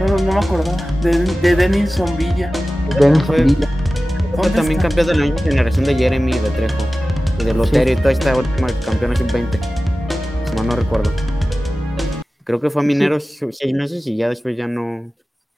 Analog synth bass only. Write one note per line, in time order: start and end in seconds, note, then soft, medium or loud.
0.00 0.28 G#1 loud
0.31 0.67 C#2 medium
0.65 0.77 G#1 loud
0.89 1.27 G#1 loud
1.26 1.35 F2 medium
1.36 1.51 F2 medium
1.50 1.58 G#1 loud
1.60 2.17 B1 loud
2.21 2.76 B1 loud
2.78 3.35 B1 medium
3.38 4.06 F#1 loud
4.09 4.45 B1 loud
4.43 4.54 F#1 loud
4.67 4.78 F#1 medium
4.91 5.02 F#1 loud
5.27 5.36 F#1 medium
5.38 5.95 C#2 loud
5.98 6.53 C#2 loud
6.56 7.13 C#2 medium
7.16 7.84 G#1 loud
7.87 8.23 C#2 medium
8.21 8.33 G#1 loud
8.45 8.56 G#1 loud
8.69 8.80 G#1 loud
9.06 9.14 G#1 loud
9.16 9.73 B1 loud
9.77 10.31 B1 loud
10.34 10.91 B1 medium
10.94 11.62 F#1 loud
11.65 12.01 B1 loud
11.99 12.10 F#1 loud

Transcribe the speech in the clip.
No, no, me acordaba. De, de Denilson Villa. Villa. Fue también campeón de la misma generación de Jeremy de Trejo y de Loterio y toda esta última campeona sub-20. Si mal no recuerdo. Creo que fue a Mineros seis meses y ya después ya no.